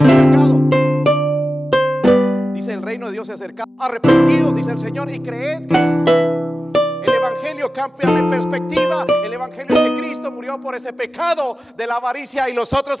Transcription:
0.00 2.02 D3 medium
0.04 2.03 C4 medium
0.04 2.03 F4 soft
0.04 0.71 C5 medium
0.09 0.72 G4 medium
0.09 0.69 E5 medium
0.72 1.02 C5 medium
1.06 1.72 D5 medium
1.73 2.03 C5 medium
2.04 4.03 G3 soft
2.04 4.04 B3 soft
2.04 2.07 F4 soft
2.04 2.07 A4 soft
2.04 4.02 B4 medium
2.04 3.01 D5 medium
4.04 8.04 C3 soft
4.04 5.69 E3 soft
4.04 5.73 D4 soft
4.08 6.03 E4 medium
4.08 5.69 C5 medium
5.71 8.03 E3 soft
5.71 8.05 D4 soft
5.71 6.07 F#5 medium
6.07 8.02 B4 medium
6.07 6.74 E5 medium
6.75 7.07 D5 medium
7.08 7.85 C5 medium
8.03 11.98 F3 soft
8.03 9.70 D#4 soft
8.08 9.71 A4 soft
8.77 9.08 C5 medium
9.09 9.72 D5 medium
9.70 11.98 B3 soft
9.70 11.98 D#4 soft
9.70 9.75 A4 soft
9.75 11.68 D#5 medium

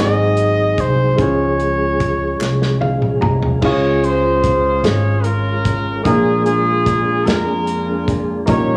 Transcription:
0.00 0.73 G#1 medium
0.00 1.14 G#2 soft
0.00 1.18 F#3 medium
0.00 1.14 G#3 soft
0.00 1.16 G#3 soft
0.00 1.18 C4 soft
0.00 1.15 D#4 medium
0.00 1.18 D#4 soft
0.00 1.18 F#4 soft
0.00 1.15 G#4 medium
0.00 1.18 G#4 medium
0.00 0.82 D#5 medium
0.37 closed hi-hat soft
0.78 1.15 C2 medium
0.78 1.23 C5 medium
0.78 kick medium
0.78 closed hi-hat medium
1.15 2.36 C#2 medium
1.15 2.35 C#3 medium
1.15 3.60 F3 medium
1.15 3.57 G#3 medium
1.15 3.57 C#4 medium
1.15 3.58 F4 medium
1.15 3.58 G#4 medium
1.15 3.60 G#4 medium
1.15 kick loud
1.15 closed hi-hat medium
1.20 3.58 G#3 medium
1.20 3.59 C#4 soft
1.20 2.82 C#5 medium
1.60 closed hi-hat soft
2.00 kick medium
2.00 closed hi-hat medium
2.40 3.17 C2 medium
2.40 snare soft
2.40 clap medium
2.62 snare soft
2.81 3.19 F5 medium
2.81 high tom medium
3.02 mid tom medium
3.21 3.59 C2 medium
3.21 3.59 A#5 medium
3.21 mid tom medium
3.42 floor tom medium
3.59 4.80 C#2 loud
3.59 4.80 C#3 medium
3.59 8.43 G#3 medium
3.59 6.01 G#3 medium
3.59 6.02 C#4 medium
3.59 6.02 F4 medium
3.59 kick loud
3.59 crash medium
3.64 4.04 F4 medium
3.64 6.02 G#4 medium
3.64 4.05 G#4 medium
3.64 4.01 C#5 medium
3.64 6.03 F5 medium
4.04 5.22 F4 medium
4.04 5.22 G#4 medium
4.04 4.85 C5 medium
4.04 closed hi-hat soft
4.44 kick medium
4.44 closed hi-hat medium
4.84 6.01 G#1 medium
4.84 5.24 C#5 loud
4.84 snare medium
4.84 closed hi-hat medium
5.24 6.02 C#4 medium
5.24 6.02 F4 medium
5.24 6.05 A#4 loud
5.24 closed hi-hat medium
5.65 kick medium
5.65 closed hi-hat medium
6.03 7.23 A#1 medium
6.03 7.23 A#2 medium
6.03 8.46 F3 medium
6.03 8.43 A#3 medium
6.03 8.76 A#3 soft
6.03 8.44 D4 medium
6.03 6.45 D4 medium
6.03 8.47 D4 medium
6.03 8.44 F4 medium
6.03 6.45 F4 medium
6.03 6.42 G#4 medium
6.03 8.46 G#4 medium
6.03 8.45 G#4 medium
6.03 8.45 A#4 medium
6.03 kick loud
6.03 closed hi-hat medium
6.44 7.26 D4 medium
6.44 7.26 F4 medium
6.44 7.22 G#4 medium
6.44 closed hi-hat soft
6.86 kick medium
6.86 closed hi-hat medium
7.24 8.44 F2 medium
7.24 8.44 D4 medium
7.24 8.45 F4 medium
7.24 8.17 A#4 medium
7.24 snare loud
7.24 closed hi-hat medium
7.67 closed hi-hat medium
8.08 kick medium
8.08 closed hi-hat medium
8.46 8.76 A#1 loud
8.46 8.76 A#2 medium
8.46 8.76 D#3 medium
8.46 8.76 G3 medium
8.46 8.76 A#3 medium
8.46 8.76 C#4 medium
8.46 8.76 D#4 medium
8.46 8.76 G4 medium
8.46 8.76 A#4 medium
8.46 8.76 C#5 medium
8.46 kick loud
8.46 closed hi-hat medium

